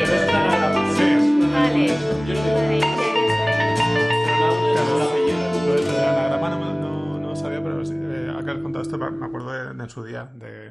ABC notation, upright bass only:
X:1
M:4/4
L:1/8
Q:1/4=118
K:G
V:1 name="Upright bass" clef=bass
G,,, G,,,4 z D,,2 | D,, D,,4 z A,,,2 | _B,,, B,,,4 z =F,,2 | G,,,8- |
G,,,8 |]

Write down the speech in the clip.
Pero es un anagrama. Sí. Es, es un anagrama Vale. de eso. Yo no digo Vale, nada más. ya, ya sé, ya sé, ya sé. Pero Nadler Claro, es el apellido del Lo, lo del anagrama no, no, no lo sabía, pero eh, acá has contado esto, me acuerdo de, de en su día, de,